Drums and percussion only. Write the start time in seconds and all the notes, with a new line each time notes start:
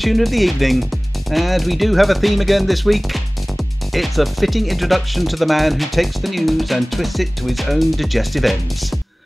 0.04 kick, closed hi-hat
0.15 closed hi-hat
0.26 open hi-hat
0.37 closed hi-hat
0.48 kick, clap, closed hi-hat
0.59 closed hi-hat
0.70 open hi-hat
0.82 closed hi-hat
0.92 kick, closed hi-hat
1.04 closed hi-hat
1.15 open hi-hat
1.26 closed hi-hat
1.37 kick, clap, closed hi-hat
1.48 closed hi-hat
1.59 open hi-hat
1.65 closed hi-hat
1.71 closed hi-hat
1.81 kick, closed hi-hat
1.93 closed hi-hat
2.03 open hi-hat
2.15 closed hi-hat
2.26 kick, clap, closed hi-hat
2.37 closed hi-hat
2.48 open hi-hat
2.59 closed hi-hat
2.70 kick, closed hi-hat
2.82 closed hi-hat
2.92 open hi-hat
3.04 closed hi-hat
3.15 kick, clap, closed hi-hat
3.26 closed hi-hat
3.37 open hi-hat
3.43 closed hi-hat
3.48 closed hi-hat
3.59 kick, closed hi-hat
3.71 closed hi-hat
3.81 open hi-hat
3.93 closed hi-hat
4.04 kick, clap, closed hi-hat
4.15 closed hi-hat
4.26 open hi-hat
4.37 closed hi-hat
4.48 kick, closed hi-hat
4.59 closed hi-hat
4.70 open hi-hat
4.82 closed hi-hat
4.92 kick, clap, closed hi-hat
5.04 closed hi-hat
5.15 open hi-hat
5.20 closed hi-hat
5.26 closed hi-hat
5.37 closed hi-hat
5.48 closed hi-hat
5.59 open hi-hat
5.71 closed hi-hat
5.81 clap, closed hi-hat
5.93 closed hi-hat
6.04 open hi-hat
6.15 closed hi-hat
6.26 snare, closed hi-hat
6.37 snare, closed hi-hat
6.48 snare, open hi-hat
6.60 snare, closed hi-hat
6.70 snare, clap, closed hi-hat
6.82 closed hi-hat
6.92 snare, open hi-hat
6.98 closed hi-hat
7.04 snare, closed hi-hat
7.15 kick, closed hi-hat
7.26 closed hi-hat
7.37 open hi-hat
7.48 closed hi-hat
7.59 kick, clap, closed hi-hat
7.71 closed hi-hat
7.81 open hi-hat
7.93 closed hi-hat
8.04 kick, closed hi-hat
8.15 closed hi-hat
8.26 open hi-hat
8.37 closed hi-hat
8.48 kick, clap, closed hi-hat
8.60 closed hi-hat
8.70 open hi-hat
8.76 closed hi-hat
8.82 closed hi-hat
8.92 kick, closed hi-hat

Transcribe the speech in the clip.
tune of the evening, and we do have a theme again this week. It's a fitting introduction to the man who takes the news and twists it to his own digestive ends.